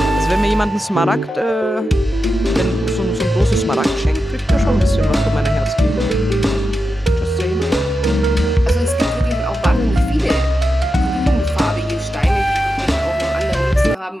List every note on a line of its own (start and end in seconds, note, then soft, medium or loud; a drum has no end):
0.00 0.59 G1 medium
0.00 0.96 D#3 medium
0.00 0.23 C4 medium
0.00 0.23 D#4 medium
0.00 0.23 G4 medium
0.00 0.24 A4 medium
0.00 0.97 A5 loud
0.30 ride medium
0.50 ride soft
0.95 1.20 D3 medium
0.95 1.20 C4 medium
0.95 1.20 D#4 medium
0.95 1.20 F#4 medium
0.95 1.21 A4 medium
1.28 1.47 C5 medium
1.28 1.47 F#5 medium
1.48 1.59 A4 medium
1.48 1.59 D5 medium
1.61 1.80 F#4 medium
1.61 1.79 C5 medium
1.80 2.11 D#4 soft
1.80 2.11 A4 medium
1.91 2.53 G1 medium
1.91 2.02 G4 medium
1.91 kick loud
1.91 ride medium
2.13 2.24 E4 medium
2.23 3.17 A3 medium
2.23 3.17 A#3 medium
2.23 3.17 E4 medium
2.23 2.43 F4 medium
2.23 ride medium
2.44 2.56 G4 medium
2.44 snare soft
2.44 ride soft
2.56 3.18 A#1 medium
2.56 2.87 A4 medium
2.56 snare loud
2.56 hi-hat pedal medium
2.56 ride medium
2.88 3.22 A4 medium
2.88 ride medium
3.20 3.51 A1 medium
3.20 3.41 C5 medium
3.20 ride medium
3.40 3.52 A#4 medium
3.40 kick medium
3.40 snare soft
3.52 3.84 E2 medium
3.52 3.82 A3 medium
3.52 3.82 A#3 soft
3.52 3.82 E4 medium
3.52 3.73 A4 medium
3.52 ride medium
3.72 4.33 G4 medium
3.72 ride soft
3.84 4.47 G1 loud
3.84 snare loud
3.84 hi-hat pedal medium
3.84 ride medium
4.05 kick medium
4.15 ride medium
4.39 ride soft
4.49 5.11 F#1 loud
4.49 5.42 G#3 medium
4.49 5.43 A3 medium
4.49 5.43 E4 medium
4.49 4.70 E5 loud
4.49 kick loud
4.49 ride medium
4.68 4.74 B4 medium
4.80 5.02 C#5 medium
4.80 kick loud
4.80 ride medium
5.01 5.13 D#5 medium
5.01 ride soft
5.14 5.64 G#1 loud
5.14 5.44 E5 loud
5.14 snare loud
5.14 hi-hat pedal medium
5.14 ride medium
5.45 5.79 E5 medium
5.45 ride medium
5.66 muted upright bass stroke soft
5.66 ride soft
5.78 6.09 B1 loud
5.78 6.72 G3 medium
5.78 6.72 A3 medium
5.78 6.73 D#4 medium
5.78 5.98 D5 medium
5.78 kick loud
5.78 ride medium
5.98 6.11 B4 medium
5.98 snare soft
6.10 6.42 A1 medium
6.10 6.31 A4 loud
6.10 ride medium
6.30 6.91 G4 medium
6.30 ride soft
6.43 7.05 G1 medium
6.43 snare loud
6.43 hi-hat pedal medium
6.43 ride medium
6.73 ride medium
7.06 7.69 E2 loud
7.06 7.40 A#4 loud
7.06 kick loud
7.06 ride medium
7.39 7.60 F#4 medium
7.39 ride medium
7.60 7.71 G#4 medium
7.60 snare soft
7.60 ride soft
7.71 8.34 C#2 loud
7.71 8.05 B4 loud
7.71 snare loud
7.71 hi-hat pedal medium
7.71 ride medium
8.03 8.50 F#3 medium
8.03 8.51 G#3 medium
8.03 8.51 A#3 medium
8.03 8.51 D#4 medium
8.03 8.22 A#4 loud
8.03 snare soft
8.03 ride medium
8.23 8.70 A#4 loud
8.23 ride soft
8.37 8.68 D#2 loud
8.37 ride medium
8.57 kick medium
8.68 9.00 E2 loud
8.68 8.87 B4 loud
8.68 ride medium
8.88 9.00 C#5 loud
9.00 9.63 A#1 loud
9.00 9.34 D#5 loud
9.00 snare loud
9.00 hi-hat pedal medium
9.00 ride medium
9.21 kick medium
9.31 9.66 E5 loud
9.31 ride medium
9.54 ride soft
9.64 10.27 A1 loud
9.64 10.11 G3 medium
9.64 10.12 C4 medium
9.64 10.12 D#4 medium
9.64 9.79 C5 loud
9.64 kick loud
9.64 ride medium
9.96 10.11 F5 loud
9.96 kick loud
9.96 ride medium
10.19 snare soft
10.19 ride soft
10.29 10.81 C2 medium
10.29 10.63 D#5 loud
10.29 snare loud
10.29 hi-hat pedal medium
10.29 ride medium
10.62 10.81 E5 loud
10.62 ride medium
10.82 10.95 F5 loud
10.82 muted upright bass stroke soft
10.82 ride soft
10.94 11.56 D2 loud
10.94 11.40 F#3 medium
10.94 11.41 C4 soft
10.94 11.41 D#4 medium
10.94 11.28 F#5 loud
10.94 kick loud
10.94 ride medium
11.26 11.60 D5 loud
11.26 kick loud
11.26 ride medium
11.47 ride soft
11.58 12.21 G#1 loud
11.58 12.20 D#5 medium
11.58 snare loud
11.58 hi-hat pedal medium
11.58 ride medium
11.90 ride medium
12.13 ride soft
12.23 12.85 G1 medium
12.23 12.86 G5 loud
12.23 kick loud
12.23 ride medium
12.55 ride medium
12.78 snare soft
12.87 13.49 D2 medium
12.87 13.56 E5 medium
12.87 snare loud
12.87 hi-hat pedal medium
12.87 ride medium
13.20 snare soft
13.20 ride medium
13.41 ride soft
13.52 13.83 C2 medium
13.52 13.74 C5 medium
13.52 ride medium
13.73 13.95 D5 loud
13.73 kick medium
13.84 13.95 A#1 medium
13.84 13.93 A3 medium
13.84 13.95 D4 medium
13.84 13.95 E4 medium
13.84 13.95 A4 medium
13.84 ride medium
13.91 13.95 A#3 medium